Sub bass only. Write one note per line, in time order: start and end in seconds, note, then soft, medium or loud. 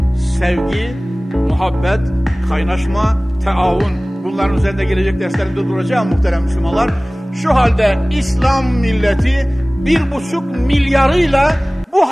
0.00 0.53 B1 loud
0.57 0.71 F#1 medium
1.34 2.07 B1 medium
2.11 3.61 B1 medium
3.65 3.78 F#1 medium
4.42 5.14 B1 medium
6.11 6.68 B1 loud
6.72 6.86 F#1 medium
7.49 8.22 B1 medium
8.26 9.76 B1 medium
9.80 9.94 F#1 medium
10.57 11.11 B1 medium
11.11 11.84 F#1 medium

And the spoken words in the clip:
sevgi, muhabbet, kaynaşma, teavun. Bunların üzerinde gelecek derslerimde duracağım muhterem Müslümanlar. Şu halde İslam milleti bir buçuk milyarıyla bu